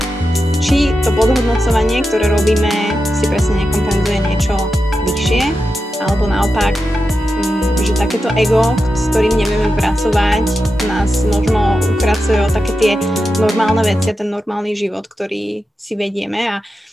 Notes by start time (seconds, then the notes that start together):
Already playing: D4 A4 F#5 B5
0.00 G3 B3 D4 F#5, clap, closed hi-hat, cabasa
0.20 E2
0.35 G4, closed hi-hat, cabasa
0.53 D4, closed hi-hat, cabasa
0.67 D2 D3 A3 D4 F#4 F#5, kick, closed hi-hat, cabasa
0.88 D4
1.03 cabasa
1.21 A1 A4, closed hi-hat, cabasa
1.36 D4 G4, clap, closed hi-hat, cabasa
1.55 low woodblock
1.70 D2 F#4 D5, kick, cabasa
1.89 closed hi-hat, cabasa
2.04 D4 E4, closed hi-hat, cabasa
2.22 D2 A4, cabasa
2.36 F#3 A3 D4 F#4, closed hi-hat, cabasa
2.47 closed hi-hat
2.56 D4, closed hi-hat, cabasa
2.70 F#3 A3 D4 E4, clap, closed hi-hat, cabasa
2.90 D2 D5, low woodblock
3.05 closed hi-hat, cabasa
3.23 D4, closed hi-hat, cabasa
3.37 D2 F#3 A3 D4 F#4 A4, kick, closed hi-hat, cabasa
3.72 D4, cabasa
3.91 A1, closed hi-hat, cabasa
4.06 D5, clap, closed hi-hat, cabasa
4.25 D4, low woodblock
4.40 D2, kick, cabasa
4.58 A4, closed hi-hat, cabasa
4.73 kick, closed hi-hat, cabasa
4.92 D2 D4, cabasa, low woodblock
5.06 F#3 A3 D4 A4, closed hi-hat, cabasa
5.17 closed hi-hat
5.24 F#3 A3 D4 F#5, kick, closed hi-hat, cabasa
5.28 F#4
5.41 clap, closed hi-hat, cabasa
5.59 A1 A5
5.75 closed hi-hat, cabasa
5.93 D5, closed hi-hat, cabasa
6.06 B1 F#3 B3 D#5, kick, closed hi-hat, cabasa
6.10 F#4
6.27 D#4
6.43 cabasa
6.60 F#1 B4, closed hi-hat, cabasa
6.76 D#4 E4, clap, closed hi-hat, cabasa
6.95 low woodblock
7.09 B1 D#4 D#5, kick, cabasa
7.28 closed hi-hat, cabasa
7.43 D#4, closed hi-hat, cabasa
7.62 B1 B4, cabasa
7.76 F#3 B3 D#4 F#4, closed hi-hat, cabasa
7.86 closed hi-hat
7.95 D#4, closed hi-hat, cabasa
8.09 F#3 B3 C#4 D#4 F#4, clap, closed hi-hat, cabasa
8.29 B1 D#5, low woodblock
8.44 D#4, closed hi-hat, cabasa
8.63 D#4, closed hi-hat, cabasa
8.76 B1 F#3 B3 D#4 F#4 B4, kick, closed hi-hat, cabasa
9.12 F#4, cabasa
9.30 F#1, closed hi-hat, cabasa
9.45 D#5, clap, closed hi-hat, cabasa
9.64 D#4, low woodblock
9.79 B1, kick, cabasa
9.98 B4, closed hi-hat, cabasa
10.13 kick, closed hi-hat, cabasa
10.31 B1 D#4, cabasa, low woodblock
10.45 F#3 B3 D#4 B4 D#5, closed hi-hat, cabasa
10.56 closed hi-hat
10.65 kick, closed hi-hat, cabasa
10.79 F#3 B3 D#4 F#4, clap, closed hi-hat, cabasa
10.99 B1
11.14 B4, closed hi-hat, cabasa
11.33 D#4, closed hi-hat, cabasa
11.45 F#2 C#3 A3 C#4 F#4, kick, closed hi-hat, cabasa
11.49 F#5
11.66 C#4
11.82 cabasa
12.00 C#2 A4, closed hi-hat, cabasa
12.15 C#4 G4, clap, closed hi-hat, cabasa
12.34 low woodblock
12.48 F#2 F#4 C#5, kick, cabasa
12.67 closed hi-hat, cabasa
12.82 C#4, closed hi-hat, cabasa
13.01 F#2 A4, cabasa
13.15 F#3 A3 C#4 F#4, closed hi-hat, cabasa
13.25 closed hi-hat
13.35 C#4, closed hi-hat, cabasa
13.48 F#3 A3 C#4 E4, clap, closed hi-hat, cabasa
13.68 F#2 C#5, low woodblock
13.84 closed hi-hat, cabasa
14.02 C#4, closed hi-hat, cabasa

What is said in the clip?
či to podhodnocovanie, ktoré robíme, si presne nekompenzuje niečo vyššie, alebo naopak, mm, že takéto ego, s ktorým nevieme pracovať, nás možno ukracuje o také tie normálne veci a ten normálny život, ktorý si vedieme a